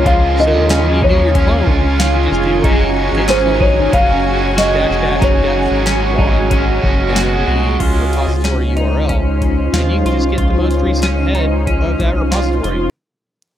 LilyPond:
<<
  \new Staff \with { instrumentName = "Felt piano" } { \time 4/4 \key des \major \tempo 4 = 93 f''8 ees''4 des''2 r8 | r4 c''8 des''8 f''4 ees''4 | des''2. r4 | r1 |
r1 | }
  \new Staff \with { instrumentName = "Ambient pad" } { \time 4/4 \key des \major << { <des' aes' aes''>1~ | <des' aes' aes''>1~ | <des' aes' aes''>1 | <des' ees' f' c''>1~ |
<des' ees' f' c''>1 | } \\ { f'1 | ges'1~ | ges'1 | aes1~ |
aes1 | } >> }
  \new Staff \with { instrumentName = "Clean electric guitar" } { \time 4/4 \key des \major f'4 des'8 ees'8 des'4 f'8 f'8 | ees'4 des'8 ees'8 des'4 ges'8 ges'8 | ees'4 des'8 ees'8 des'4 ges'8 ges'8 | f'4 des'8 ees'8 des'4 f'8 f'8 |
f'4 des'8 ees'8 des'4 f'8 f'8 | }
  \new Staff \with { instrumentName = "Overdriven electric guitar" } { \time 4/4 \key des \major <des f aes des' f'>2 <f aes des' f'>8 <aes des' f'>4. | <ges aes des' ges'>2 <ges aes des' ges'>8 <aes des' ges'>4. | <ges aes des' ges'>2 <ges aes des' ges'>8 <aes des' ges'>4. | r1 |
r1 | }
  \new Staff \with { instrumentName = "Analog synth bass" } { \clef bass \time 4/4 \key des \major des,8. ees,4.~ ees,16 des,4 f,,8 | ges,,8. aes,,4~ aes,,16 ges,,4. f,,8 | ges,,8. aes,,4.~ aes,,16 ges,,4 c,8 | des,8. des,2~ des,16 ees,8 c,8 |
des,8. des,4.~ des,16 c,4 f,,8 | }
  \new DrumStaff \with { instrumentName = "Drums" } \drummode { \time 4/4 <hh bd>4 <hh sn tamb>8 bd8 <hh bd>8 bd8 <hh sn tamb>4 | <hh bd>4 <hh sn tamb>8 bd8 <hh bd>4 <hh sn tamb>4 | <hh bd>4 <hh sn tamb>8 bd8 <hh bd>8 bd8 <hh sn tamb>4 | <cymc hh bd>8 hh8 <hh sn>8 hh8 <hh bd>8 <hh bd>8 <hh sn>8 hh8 |
<hh bd>8 hh8 <hh sn>8 hh8 <hh bd>8 <hh bd>8 <hh sn>8 hh8 | }
>>